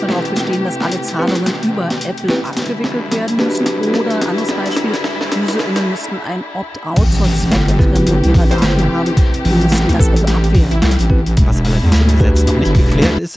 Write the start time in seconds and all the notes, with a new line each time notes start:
Already playing: C3 A3 C4 E4 G4 B4, riser
0.09 A1, cross-stick, snare
0.25 closed hi-hat
0.36 snare, closed hi-hat
0.53 closed hi-hat
0.80 G1, snare
0.91 closed hi-hat
1.08 closed hi-hat
1.19 C4 E4 G4 B4
1.27 snare
1.35 closed hi-hat
1.46 A1, snare, closed hi-hat
1.63 closed hi-hat
1.90 snare, closed hi-hat
2.01 closed hi-hat
2.18 closed hi-hat
2.29 A1 C4 E4 G4 B4, snare
2.45 closed hi-hat
2.47 closed hi-hat
2.53 E1 D3, snare, closed hi-hat
2.57 G3 E4, closed hi-hat
2.62 closed hi-hat
2.66 closed hi-hat
2.73 E1
2.84 snare
3.11 snare, closed hi-hat
3.28 closed hi-hat
3.39 D4 F#4 G4 B4, snare
3.55 E1, closed hi-hat
3.66 snare, closed hi-hat
3.83 closed hi-hat
3.94 snare
4.10 closed hi-hat
4.22 snare, closed hi-hat
4.38 closed hi-hat
4.49 E2, snare
4.66 closed hi-hat
4.67 closed hi-hat
4.71 closed hi-hat
4.73 closed hi-hat
4.75 snare, closed hi-hat
4.76 closed hi-hat
4.93 snare, closed hi-hat
5.04 snare
5.21 D2, snare
5.32 E1, snare, closed hi-hat
5.48 E1, snare, closed hi-hat
5.59 snare
5.76 snare, closed hi-hat
6.96 A1 C3 A3 G4, kick, closed hi-hat, crash, impact
7.24 open hi-hat
7.41 A1
7.52 G1, snare, closed hi-hat
7.68 closed hi-hat
7.79 C4 E4 G4 B4, kick
7.96 closed hi-hat
8.07 G1, closed hi-hat
8.23 C2, closed hi-hat
8.34 A1, kick, cross-stick, open hi-hat
8.51 C5, cross-stick, closed hi-hat
8.58 G1 C5, snare, closed hi-hat
8.62 closed hi-hat
8.79 closed hi-hat
9.06 closed hi-hat
9.17 kick, closed hi-hat
9.34 closed hi-hat
9.45 A1, open hi-hat
9.61 closed hi-hat
9.72 snare, closed hi-hat
9.88 D2, cross-stick, closed hi-hat
9.99 A1 C4 E4 G4 A4 B4, kick
10.16 closed hi-hat
10.27 G4, snare, closed hi-hat
10.44 closed hi-hat
10.55 kick, open hi-hat
10.71 E4, closed hi-hat
10.82 C2 E4, snare, closed hi-hat
10.91 closed hi-hat
10.98 A1, closed hi-hat
11.01 closed hi-hat
11.10 C4 E4 G4 B4, kick
11.26 closed hi-hat
11.37 E1 D3 G3 E4, kick, closed hi-hat
11.65 open hi-hat
11.82 E2
11.92 D2, snare, closed hi-hat
12.09 closed hi-hat
12.20 D4 F#4 G4 B4, kick
12.36 closed hi-hat
12.47 D2, closed hi-hat
12.65 G1
12.75 E1, kick, cross-stick, open hi-hat
12.92 cross-stick, closed hi-hat
13.02 D2, snare, closed hi-hat